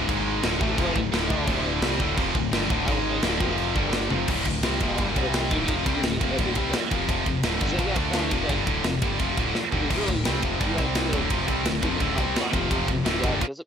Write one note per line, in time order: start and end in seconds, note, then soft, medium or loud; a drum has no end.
0.08 0.41 G#1 loud
0.08 0.43 G#2 medium
0.08 0.43 D#3 medium
0.08 0.43 G#3 medium
0.08 kick loud
0.08 crash medium
0.43 0.59 D1 medium
0.43 0.60 D2 loud
0.43 0.60 A2 loud
0.43 0.61 D3 loud
0.43 snare loud
0.43 crash medium
0.61 0.77 A1 medium
0.61 0.78 A2 medium
0.61 0.78 E3 loud
0.61 0.78 A3 loud
0.61 kick loud
0.78 0.94 F1 loud
0.78 0.95 F2 medium
0.78 0.95 C3 loud
0.78 0.96 F3 medium
0.78 kick loud
0.78 crash medium
0.95 1.11 D1 medium
0.95 1.10 D2 medium
0.95 1.10 A2 medium
0.95 kick loud
1.12 1.29 D1 medium
1.12 1.30 D2 loud
1.12 1.29 A2 loud
1.12 1.29 D3 loud
1.12 snare loud
1.12 crash medium
1.30 1.47 D2 loud
1.30 1.47 D3 medium
1.30 1.48 A3 loud
1.30 1.48 D4 loud
1.30 kick loud
1.47 1.80 D1 medium
1.47 1.81 D2 medium
1.47 1.82 A2 medium
1.47 1.83 D3 loud
1.47 kick loud
1.47 crash medium
1.81 1.99 C2 loud
1.81 1.99 C3 loud
1.81 1.99 G3 loud
1.81 2.00 C4 loud
1.81 snare loud
1.81 crash medium
1.99 2.16 D1 medium
1.99 2.16 D2 loud
1.99 2.17 A2 loud
1.99 2.17 D3 loud
1.99 kick loud
2.17 2.34 F1 loud
2.17 2.34 F2 loud
2.17 2.35 C3 medium
2.17 2.35 F3 loud
2.17 kick loud
2.17 crash medium
2.34 2.51 D1 medium
2.34 2.49 D2 medium
2.34 2.50 A2 medium
2.34 kick medium
2.51 2.68 G1 loud
2.51 2.68 G2 loud
2.51 2.68 D3 loud
2.51 2.69 G3 loud
2.51 snare loud
2.51 crash medium
2.68 2.87 D1 loud
2.68 2.85 D2 medium
2.68 2.85 A2 medium
2.68 2.86 D3 loud
2.68 kick loud
2.85 3.21 G#1 medium
2.85 3.21 G#2 loud
2.85 3.22 D#3 loud
2.85 3.22 G#3 loud
2.85 kick loud
2.85 crash medium
3.22 3.39 D1 loud
3.22 3.39 D2 loud
3.22 3.40 A2 loud
3.22 3.40 D3 loud
3.22 snare loud
3.22 crash medium
3.40 3.73 F1 medium
3.40 3.75 F2 medium
3.40 3.75 C3 loud
3.40 3.75 F3 loud
3.40 kick loud
3.58 crash medium
3.75 4.08 G1 loud
3.75 4.09 G2 medium
3.75 4.10 D3 loud
3.75 4.10 G3 loud
3.75 kick loud
3.93 snare loud
3.93 crash medium
4.10 4.27 F1 loud
4.10 4.27 F2 medium
4.10 4.28 C3 medium
4.10 4.28 F3 medium
4.10 high tom medium
4.28 4.44 D1 medium
4.28 4.46 D2 medium
4.28 4.46 A2 medium
4.28 4.46 D3 loud
4.28 kick loud
4.28 crash loud
4.45 4.62 D1 medium
4.45 4.60 D2 medium
4.45 4.61 A2 medium
4.45 kick medium
4.45 ride medium
4.62 4.79 C2 medium
4.62 4.80 C3 loud
4.62 4.81 G3 loud
4.62 4.81 C4 loud
4.62 snare loud
4.62 ride loud
4.80 4.97 F1 medium
4.80 4.97 F2 loud
4.80 4.98 C3 loud
4.80 4.99 F3 loud
4.80 kick loud
4.80 ride medium
4.98 5.15 G1 loud
4.98 5.15 G2 medium
4.98 5.16 D3 medium
4.98 5.16 G3 loud
4.98 kick loud
4.98 ride loud
5.15 5.49 C2 loud
5.15 5.50 C3 medium
5.15 5.51 G3 medium
5.15 5.51 C4 loud
5.15 kick loud
5.15 ride medium
5.34 snare loud
5.34 ride loud
5.50 5.67 D1 medium
5.50 5.68 D2 medium
5.50 5.68 A2 loud
5.50 5.68 D3 medium
5.50 kick loud
5.50 ride medium
5.68 5.85 F1 medium
5.68 5.85 F2 medium
5.68 5.84 C3 medium
5.68 5.86 F3 loud
5.68 kick loud
5.68 ride loud
5.85 6.01 C2 loud
5.85 6.03 C3 medium
5.85 6.03 G3 medium
5.85 6.04 C4 loud
5.85 kick loud
5.85 ride medium
6.02 6.19 D1 medium
6.02 6.18 D2 medium
6.02 6.18 A2 medium
6.02 snare loud
6.02 ride loud
6.21 6.37 F1 medium
6.21 6.39 F2 loud
6.21 6.39 C3 loud
6.21 6.40 F3 loud
6.21 kick loud
6.21 ride medium
6.38 6.55 D1 loud
6.38 6.56 D2 medium
6.38 6.57 A2 loud
6.38 6.57 D3 loud
6.38 kick loud
6.38 ride loud
6.55 6.72 C2 medium
6.55 6.73 C3 medium
6.55 6.74 G3 medium
6.55 6.74 C4 loud
6.55 kick loud
6.55 ride medium
6.73 muted distorted electric guitar stroke medium
6.73 snare loud
6.73 ride loud
6.91 7.08 F1 loud
6.91 7.08 F2 loud
6.91 7.09 C3 medium
6.91 7.09 F3 loud
6.91 kick loud
6.91 ride medium
7.09 7.25 F1 medium
7.09 7.26 F2 medium
7.09 7.27 C3 medium
7.09 7.27 F3 loud
7.09 kick loud
7.09 ride loud
7.26 7.42 F1 medium
7.26 7.41 F2 medium
7.26 7.41 C3 medium
7.26 kick medium
7.26 ride medium
7.42 7.59 D1 medium
7.42 7.61 D2 loud
7.42 7.62 A2 loud
7.42 7.61 D3 loud
7.42 snare loud
7.42 ride loud
7.61 7.78 G1 medium
7.61 7.78 G2 loud
7.61 7.79 D3 loud
7.61 7.79 G3 loud
7.61 kick loud
7.61 ride medium
7.78 7.95 A#1 medium
7.78 7.96 A#2 loud
7.78 7.96 F3 loud
7.78 7.96 A#3 loud
7.78 kick loud
7.78 ride loud
7.96 8.29 D2 loud
7.96 8.31 D3 medium
7.96 8.31 A3 loud
7.96 8.32 D4 loud
7.96 kick loud
7.96 ride medium
8.13 snare loud
8.13 ride loud
8.31 8.48 F1 loud
8.31 8.47 F2 medium
8.31 8.48 C3 loud
8.31 8.49 F3 loud
8.31 kick loud
8.31 ride medium
8.48 8.65 G1 medium
8.48 8.65 G2 medium
8.48 8.65 D3 medium
8.48 8.66 G3 loud
8.48 kick loud
8.48 ride loud
8.66 8.83 D1 loud
8.66 8.83 D2 medium
8.66 8.84 A2 loud
8.66 8.84 D3 loud
8.66 kick loud
8.66 ride medium
8.83 9.00 F1 medium
8.83 8.98 F2 medium
8.83 8.98 C3 medium
8.83 snare loud
8.83 ride loud
9.02 9.18 G1 medium
9.02 9.19 G2 loud
9.02 9.19 D3 loud
9.02 9.19 G3 loud
9.02 kick loud
9.02 ride medium
9.19 9.36 F1 medium
9.19 9.36 F2 medium
9.19 9.37 C3 loud
9.19 9.37 F3 loud
9.19 kick loud
9.19 ride loud
9.37 9.53 D1 medium
9.37 9.55 D2 medium
9.37 9.55 A2 loud
9.37 9.55 D3 loud
9.37 kick loud
9.37 ride medium
9.55 muted distorted electric guitar stroke medium
9.55 snare medium
9.72 9.89 G1 medium
9.72 9.90 G2 medium
9.72 9.90 D3 loud
9.72 9.90 G3 medium
9.72 floor tom medium
9.90 10.06 D1 medium
9.90 10.06 D2 loud
9.90 10.06 A2 medium
9.90 10.08 D3 loud
9.90 kick loud
9.90 crash loud
10.07 10.24 D1 medium
10.07 10.21 D2 medium
10.07 10.21 A2 medium
10.07 kick medium
10.07 ride medium
10.24 10.42 C2 medium
10.24 10.41 C3 loud
10.24 10.42 G3 loud
10.24 10.42 C4 loud
10.24 snare loud
10.24 ride loud
10.42 10.59 F1 medium
10.42 10.59 F2 medium
10.42 10.60 C3 loud
10.42 10.60 F3 loud
10.42 kick loud
10.42 ride medium
10.60 10.77 G1 loud
10.60 10.77 G2 medium
10.60 10.77 D3 loud
10.60 10.77 G3 loud
10.60 kick loud
10.60 ride loud
10.78 11.11 C2 loud
10.78 11.13 C3 medium
10.78 11.13 G3 loud
10.78 11.13 C4 loud
10.78 kick loud
10.78 ride medium
10.95 snare loud
10.95 ride loud
11.12 11.29 D1 medium
11.12 11.29 D2 medium
11.12 11.30 A2 medium
11.12 11.31 D3 loud
11.12 kick loud
11.12 ride medium
11.30 11.46 F1 medium
11.30 11.47 F2 medium
11.30 11.46 C3 loud
11.30 11.48 F3 medium
11.30 kick loud
11.30 ride loud
11.47 11.64 C2 loud
11.47 11.64 C3 loud
11.47 11.65 G3 loud
11.47 11.65 C4 loud
11.47 kick medium
11.47 ride medium
11.65 11.82 D1 medium
11.65 11.79 D2 medium
11.65 11.79 A2 medium
11.65 snare loud
11.65 ride loud
11.82 11.99 F1 medium
11.82 11.98 F2 loud
11.82 11.99 C3 loud
11.82 12.00 F3 loud
11.82 kick loud
11.82 ride medium
11.99 12.17 D1 loud
11.99 12.17 D2 medium
11.99 12.17 A2 medium
11.99 12.17 D3 loud
11.99 kick loud
11.99 ride medium
12.18 12.34 C2 medium
12.18 12.35 C3 medium
12.18 12.36 G3 medium
12.18 12.36 C4 loud
12.18 kick loud
12.18 ride medium
12.36 muted distorted electric guitar stroke medium
12.36 muted picked electric bass stroke soft
12.36 snare loud
12.36 ride loud
12.53 12.70 F1 loud
12.53 12.69 F2 medium
12.53 12.70 C3 medium
12.53 12.70 F3 medium
12.53 kick loud
12.53 ride medium
12.70 12.87 F1 medium
12.70 12.87 F2 medium
12.70 12.87 C3 loud
12.70 12.88 F3 loud
12.70 kick loud
12.70 ride loud
12.88 13.03 F1 medium
12.88 13.02 F2 medium
12.88 13.03 C3 medium
12.88 kick medium
12.88 ride medium
13.04 13.21 D1 loud
13.04 13.22 D2 loud
13.04 13.23 A2 loud
13.04 13.22 D3 loud
13.04 snare loud
13.04 ride loud
13.23 13.40 G1 loud
13.23 13.40 G2 medium
13.23 13.41 D3 loud
13.23 13.41 G3 loud
13.23 kick loud
13.23 ride medium
13.41 13.49 A#1 loud
13.41 13.49 A#2 loud
13.41 13.49 F3 medium
13.41 13.49 A#3 loud
13.41 kick loud
13.41 ride loud